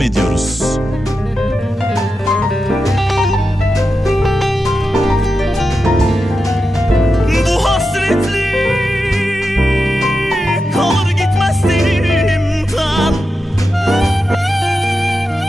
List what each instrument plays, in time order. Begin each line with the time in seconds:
Already playing: upright bass A1
0.15 grand piano A3 C4 D#4 G4, snare, hi-hat pedal
0.46 snare
0.60 upright bass F1, grand piano A3 C4 D#4 G4 C5, brush sweep
0.93 grand piano D#4
1.05 grand piano G4, snare, hi-hat pedal
1.36 grand piano C5
1.50 upright bass A1, grand piano D5, brush sweep
1.81 grand piano F5
1.95 grand piano A5, snare, hi-hat pedal
2.25 grand piano C6, muted upright bass stroke, snare
2.39 upright bass C2, grand piano A#5, brush sweep
2.69 grand piano A#3 D4 E4 G4 D5
2.85 grand piano G5, snare, hi-hat pedal
3.17 grand piano A#5
3.28 upright bass G1, brush sweep
3.33 grand piano A5
3.59 grand piano E5, kick
3.74 grand piano C5, snare, hi-hat pedal
4.05 grand piano G4, snare
4.18 upright bass C2, grand piano A4, brush sweep
4.64 grand piano C6, snare, hi-hat pedal
4.93 grand piano A#3 D4 E4 G4 A5, muted upright bass stroke, snare
5.08 upright bass G1, grand piano A#5, brush sweep
5.39 grand piano D5
5.53 upright bass C#2, grand piano G5, hi-hat pedal
5.70 snare
5.84 grand piano A3 C4 E4 F4 A#5, mid tom
5.99 upright bass D2, grand piano A5, brush sweep, kick, crash
6.31 grand piano G5
6.44 grand piano F#5, snare, hi-hat pedal
6.72 upright bass C#2, grand piano F5, snare
6.88 upright bass A1, grand piano A3 C4 E4 F4 E5, brush sweep
7.20 grand piano A4
7.33 grand piano C5, snare, hi-hat pedal
7.65 grand piano E5
7.78 upright bass G1, grand piano F5, brush sweep
8.08 grand piano A3 B3 D4 F4
8.22 snare, hi-hat pedal
8.53 grand piano C5
8.65 upright bass B1, grand piano A#4, brush sweep
8.70 grand piano B4
9.11 upright bass G2, snare, hi-hat pedal
9.42 snare
9.55 upright bass C2, grand piano G3 A#3 D4 E4, brush sweep
10.00 grand piano C6, snare, hi-hat pedal
10.29 grand piano A5, muted upright bass stroke, snare
10.44 upright bass A1, grand piano A#5, brush sweep
10.74 grand piano G3 A#3 C#4 E4 G5
10.89 grand piano A5, snare, hi-hat pedal
11.17 grand piano F#5, muted upright bass stroke
11.32 upright bass D2, grand piano G5, brush sweep
11.63 grand piano F3 A3 C4 E4 E5
11.78 grand piano D5, snare, hi-hat pedal
12.10 grand piano E5
12.23 upright bass G1, brush sweep
12.67 snare, hi-hat pedal
12.96 grand piano C2 E3 G3 A#3 E4
13.11 upright bass G2, brush sweep, snare
13.57 upright bass F2, snare, hi-hat pedal
13.87 grand piano E3 G3 A#3 D4, muted upright bass stroke, snare
14.01 upright bass E2, brush sweep, snare
14.29 grand piano E3 G3 A#3 C4